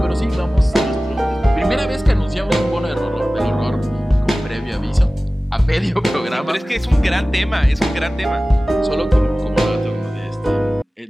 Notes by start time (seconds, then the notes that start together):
Already playing: C2 D3 D#3 A#3 G4 D#5
0.29 snare, closed hi-hat
0.58 kick
0.73 C2 E3 A#3 D4 G4 E5, finger snap, snare, closed hi-hat
1.17 A#4 G5, closed hi-hat
1.43 C2 G#4 F5, kick
1.62 F1 G3 G#3 D#4 G4 D#5, closed hi-hat
2.05 G1, kick, closed hi-hat
2.50 A1 F#3 C4 E4 B4 C5, finger snap, snare, closed hi-hat
2.94 D4 B4, closed hi-hat
3.20 E4 C5, closed hi-hat
3.38 G#1 F3 A#3 B3 G#4 D#5, closed hi-hat
3.82 closed hi-hat
4.11 kick
4.28 finger snap, snare, closed hi-hat
4.71 G1, closed hi-hat
4.97 kick
5.17 closed hi-hat
5.58 A#1, kick, closed hi-hat
6.04 F3 G3 C4, finger snap, snare, closed hi-hat
6.49 closed hi-hat
6.75 B1
6.92 C2 D#3 A#3 D4, kick, closed hi-hat
7.35 closed hi-hat
7.63 kick
7.80 C2 E3 A#3 D4, finger snap, snare, closed hi-hat
8.24 G#4 F5, closed hi-hat
8.50 C2, kick
8.68 F1 G3 G#3 D#4 G4 D#5, closed hi-hat
9.11 G1 D#4 C5, kick, closed hi-hat
9.38 closed hi-hat
9.56 A1 C4 E4 F#4 B4 C5, finger snap, snare, closed hi-hat
10.02 open hi-hat
10.44 G#1 G#3 B3 D#4 F4 B4, closed hi-hat